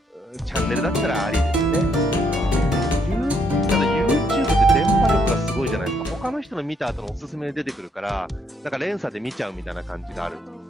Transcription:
0.56 D2 D3 F3 A3 D4 E4 A4, high bongo, high conga, maracas
0.76 D4 D5, high conga, maracas
0.85 D2
0.95 E4 C#5 E5, high bongo, high conga, maracas
1.05 A1
1.15 D4 D5, high bongo, high conga, maracas
1.34 D2 F5, muted steel-string acoustic guitar stroke, high bongo, high conga, maracas
1.54 D3 E3 E4 E5, high bongo, high conga, maracas
1.74 F3 A3 D4 E4, high bongo, low bongo, high conga, maracas
1.84 A1
1.93 F3 A3 A#3 D4 E4 A#4 D5, high bongo, high conga, maracas
2.13 G1 D3 F3 A#3 D4 F4 G4, high bongo, high conga, maracas
2.33 C#5, high conga, maracas
2.42 G1
2.52 A#3 A#4, high bongo, high conga, maracas
2.62 D2
2.72 F3 F4 D5, high bongo, high conga, maracas
2.91 G1 D4 D5, muted steel-string acoustic guitar stroke, high bongo, high conga, maracas
3.11 G2 F4 F5, high bongo, high conga
3.30 F3 A#3 D4 G4, high bongo, low bongo, high conga, maracas
3.40 G2
3.49 F3 G3 A#3 D4 G4, high bongo, high conga, maracas
3.69 G1 G3 A#3 E4 G4 A#4, high bongo, high conga, maracas
3.90 A#3 A#4, high conga
4.00 G1
4.09 E4 D5 E5, high bongo, high conga, maracas
4.20 A#1
4.29 A#3 A#4 E5, high bongo, high conga, maracas
4.48 G1 G5, muted steel-string acoustic guitar stroke, high bongo, high conga, maracas
4.68 G2 E3 E4 G5, high bongo, high conga
4.88 G3 A#3 E4 G4, high bongo, low bongo, high conga, maracas
4.98 G1
5.07 A3 A#3 E4 G4 A4 E5, high bongo, high conga, maracas
5.26 A1 E3 A3 E4, high bongo, high conga, maracas
5.47 D5, high conga, maracas
5.56 A1
5.66 A3 A4, high bongo, high conga, maracas
5.76 E2
5.86 E3 E4 C#5, high bongo, high conga, maracas
6.05 A1 C#4 C#5, muted steel-string acoustic guitar stroke, high bongo, high conga, maracas
6.25 E2 E4 E5, high bongo, high conga, maracas
6.44 C#2 E3 A3 C#4 E4, high bongo, low bongo, high conga, maracas
6.64 A1 A3 C#4 E4 A4, high bongo, high conga, maracas

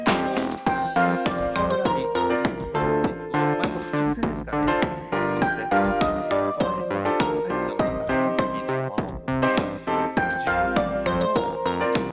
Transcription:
0.07 F2 C4 D#4 G4 C5 G5, kick, snare, clap, closed hi-hat, shaker
0.22 closed hi-hat, shaker
0.36 E1 C4, open hi-hat, shaker
0.51 closed hi-hat, shaker
0.66 F1 C4 F4 A#4 C5 G5, kick, crash
0.96 F2 C4 F4 A#4 C5 F5
1.26 F1 D5, finger snap, kick
1.56 F2 C5, finger snap
1.70 C5
1.85 F1 A#4, kick
2.15 F2 A#4
2.30 C4 F4 A#4 D5
2.45 C2, finger snap, kick
2.74 D2 D4 F4 A4 C5
3.04 kick
3.34 D3 D4 F4 A4 C5
3.64 D2, finger snap, kick
3.93 D3
4.23 D2, kick
4.53 D3
4.67 D4 F4 A4 C5
4.82 D2, finger snap, kick
5.12 G1 D4 F4 G4 A#4
5.42 G5, kick
5.71 G2 D4 F4 G4 A#4 F5
6.01 G1 D#5, finger snap, kick
6.31 G2 D5, finger snap
6.60 G1 C5, kick
6.90 G2
7.05 D4 F4 G4 A4
7.20 D2 A#4, finger snap, kick
7.50 B1 D4 F4 G4 C5
7.79 C2 C4 D#4 G4 C5 D#5, kick
8.09 C3 C4 D#4 G4 C5
8.39 C2 C5, finger snap, kick
8.69 C3
8.98 C2, kick
9.28 C3
9.42 C4 D#4 G4 C5
9.57 G2, finger snap, kick
9.87 E1 C4 D#4 G4 A4
10.17 F1 C4 F4 A#4 C5 G5, kick
10.46 F2 C4 F4 A#4 C5 F5
10.76 F1 D5, finger snap, kick
11.06 F2 C5, finger snap
11.21 C5
11.36 F1 A#4, kick
11.65 F2 A#4
11.80 C4 F4 A#4 D5
11.95 C2, finger snap, kick

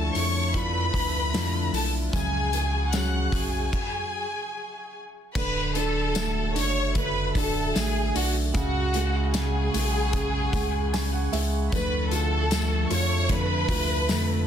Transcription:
Already playing: D2 D3 F3 A3 D4 E4 F4 A4 E5 A5
0.15 F2 C#5 C#6, hi-hat pedal, open hi-hat, tambourine
0.53 F3 A3 D4 E4 F4 B4 B5, kick, hi-hat pedal, open hi-hat, tambourine
0.93 D2 A3 D4 E4, kick, hi-hat pedal, open hi-hat, tambourine
1.33 F2 D3 F3 A3 D4 E4 F4, snare, hi-hat pedal, open hi-hat, tambourine
1.72 B1 A3 D4 E4 A4 A5, hi-hat pedal, open hi-hat, tambourine
2.12 C#2 C#3 F#3 C#4 F#4 G#4 F#5 G#5 C#6, kick, hi-hat pedal, open hi-hat, tambourine
2.53 C#4 F#4 G#4, hi-hat pedal, open hi-hat, tambourine
2.93 C#3 F#3 C#4 F#4 G#4 F#5 F#6, snare, hi-hat pedal, open hi-hat, tambourine
3.32 B1 G#4 G#5, kick, hi-hat pedal, open hi-hat, tambourine
3.73 kick, crash
5.35 D1 D3 F#4 B4 E5 B5, kick, crash, tambourine
5.75 D4 A4 A5, hi-hat pedal, open hi-hat, tambourine
6.15 A3, snare, hi-hat pedal, open hi-hat, tambourine
6.55 F#1 D4 C#5 C#6, hi-hat pedal, open hi-hat, tambourine
6.95 D3 B4 B5, kick, hi-hat pedal, open hi-hat
7.35 D1 D4 A4 A5, kick, hi-hat pedal, open hi-hat, tambourine
7.75 A1 A3 G#4 G#5, snare, hi-hat pedal, open hi-hat, tambourine
8.15 B1 D4 F#4 F#5, hi-hat pedal, open hi-hat, tambourine
8.54 C#2 C#3 F#4 G#4 F#5 C#6, kick, hi-hat pedal, open hi-hat, tambourine
8.94 G#3, hi-hat pedal, open hi-hat, tambourine
9.34 C#3 G#4 G#5, snare, hi-hat pedal, open hi-hat, tambourine
9.74 B1 G#3, hi-hat pedal, open hi-hat, tambourine
10.13 C#3, kick, hi-hat pedal, open hi-hat, tambourine
10.53 C#2 G#3, kick, hi-hat pedal, open hi-hat, tambourine
10.93 C#3 G#5, snare, hi-hat pedal, open hi-hat, tambourine
11.13 F#5
11.32 C#2 G#3 E5, hi-hat pedal, open hi-hat, tambourine
11.72 D2 D3 F3 A3 D4 E4 B4 E5 A5 B5, kick, hi-hat pedal, open hi-hat, tambourine
12.11 A3 D4 E4 F4 A4 A5, hi-hat pedal, open hi-hat, tambourine
12.51 D3 F3 A3 D4 E4, snare, hi-hat pedal, open hi-hat, tambourine
12.90 F2 F4 C#5 C#6, hi-hat pedal, open hi-hat, tambourine
13.29 D3 F3 A3 D4 E4 B4 B5, kick, hi-hat pedal, open hi-hat, tambourine
13.68 D2 A3 D4 E4 F4, kick, hi-hat pedal, open hi-hat, tambourine
14.08 F2 D3 F3 A3 D4 E4, snare, hi-hat pedal, open hi-hat, tambourine

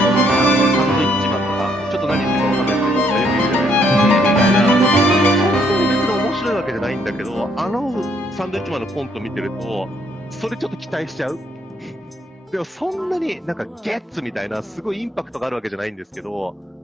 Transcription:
Already playing: B1 G3 D4 D5
0.01 B3 D5
0.14 C4 G4 C6
0.29 C2 D4 C5 D6
0.43 G3
0.59 C5
0.73 C4 G4 C6
0.88 G2 B3 D4 B4 B5
1.03 G3
1.19 D5
1.33 G4
1.48 D5 D#5
1.64 D6
1.78 D5
1.94 D4
2.07 C2 G3 D#4 C5 G5
2.24 G3 G#3 G#5
2.36 A#3 C5 A#5
2.52 C4 G4 C6
2.65 D4 A#4 D#5 D6
2.82 C6
2.96 C4 D#5 C6
3.09 G#3 C5 G#5
3.24 C2 A#3 D4 G#4 A#5
3.37 F3 C4 C6
3.53 A#3 D5 A#5
3.66 G#3 F4 G#5
3.79 G3 C5 D5 G5
3.93 G#3 D6
3.98 G#5
4.07 A#3 D5 A#5
4.23 G#3 D4 G#5
4.36 B1 G3 D4 D5 G5
4.50 G3 G#3 G#5
4.64 B3 D5 B5
4.79 C4 G4 C6
4.93 G2 D4 F4 D6
5.07 G3 D#4 D#6
5.22 D4 B4 D6
5.38 G4
5.53 C2 C4 D#4 D#5 C6
5.68 G3
5.85 C5
5.99 G4
6.15 D#5
6.31 C6
6.46 D#5
6.62 C5
6.77 C2 G3 D#4 G4 C5
7.08 D#3
7.34 D#2 G3 G4 C5
7.63 D#3 A#4
7.92 F2 G#3 F4 G#4 C5
8.23 C3
8.38 G4
8.52 G2 G3 D4 F4 B4
8.86 B2
9.00 G4
9.15 C2 C3 D#4
9.26 C3
9.33 G3
9.40 D#4
9.47 C5
9.54 D#5

